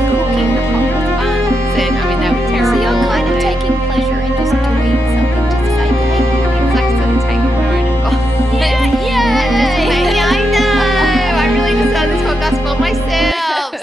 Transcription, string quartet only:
0, 0, Header, 1, 2, 480
1, 0, Start_track
1, 0, Key_signature, -4, "minor"
1, 0, Tempo, 550459
1, 103, Time_signature, 4, 2, 24, 8
1, 11611, End_track
2, 0, Start_track
2, 0, Title_t, "String quartet"
2, 0, Program_c, 0, 48
2, 0, Note_on_c, 0, 56, 73
2, 0, Note_on_c, 0, 60, 93
2, 110, Note_on_c, 0, 53, 82
2, 3911, Note_off_c, 0, 60, 0
2, 3912, Note_off_c, 0, 53, 0
2, 3912, Note_off_c, 0, 56, 0
2, 3930, Note_on_c, 0, 58, 80
2, 3934, Note_on_c, 0, 49, 80
2, 3935, Note_on_c, 0, 60, 93
2, 7742, Note_off_c, 0, 58, 0
2, 7744, Note_off_c, 0, 49, 0
2, 7781, Note_on_c, 0, 53, 83
2, 7785, Note_on_c, 0, 56, 79
2, 11587, Note_off_c, 0, 53, 0
2, 11611, Note_off_c, 0, 56, 0
2, 11611, Note_off_c, 0, 60, 0
2, 11611, End_track
0, 0, End_of_file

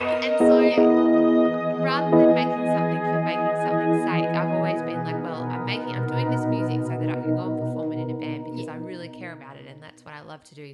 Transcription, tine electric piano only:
0, 0, Header, 1, 2, 480
1, 0, Start_track
1, 0, Key_signature, 5, "major"
1, 0, Tempo, 500000
1, 10184, End_track
2, 0, Start_track
2, 0, Title_t, "Tine electric piano"
2, 0, Program_c, 0, 4
2, 385, Note_on_c, 0, 59, 85
2, 388, Note_on_c, 0, 64, 76
2, 390, Note_on_c, 0, 68, 71
2, 391, Note_on_c, 0, 75, 95
2, 632, Note_off_c, 0, 59, 0
2, 634, Note_off_c, 0, 64, 0
2, 635, Note_off_c, 0, 68, 0
2, 635, Note_off_c, 0, 75, 0
2, 741, Note_on_c, 0, 59, 83
2, 741, Note_on_c, 0, 64, 78
2, 744, Note_on_c, 0, 68, 75
2, 745, Note_on_c, 0, 75, 89
2, 1396, Note_off_c, 0, 59, 0
2, 1397, Note_off_c, 0, 64, 0
2, 1398, Note_off_c, 0, 68, 0
2, 1399, Note_off_c, 0, 75, 0
2, 2038, Note_on_c, 0, 59, 81
2, 2039, Note_on_c, 0, 64, 73
2, 2040, Note_on_c, 0, 68, 70
2, 2042, Note_on_c, 0, 75, 86
2, 2203, Note_off_c, 0, 59, 0
2, 2203, Note_off_c, 0, 64, 0
2, 2204, Note_off_c, 0, 68, 0
2, 2205, Note_off_c, 0, 75, 0
2, 10184, End_track
0, 0, End_of_file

